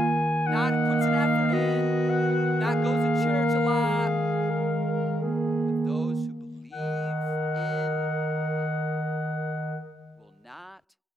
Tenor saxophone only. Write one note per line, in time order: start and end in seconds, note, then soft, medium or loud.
0.00 0.19 F4 medium
0.46 1.54 D#4 medium
1.53 2.64 F#4 medium
2.65 3.23 G#4 soft
3.22 3.85 A#4 soft
3.84 4.52 G#4 medium
4.50 5.24 A#4 soft
5.22 5.98 G#4 soft
6.72 9.77 A#4 soft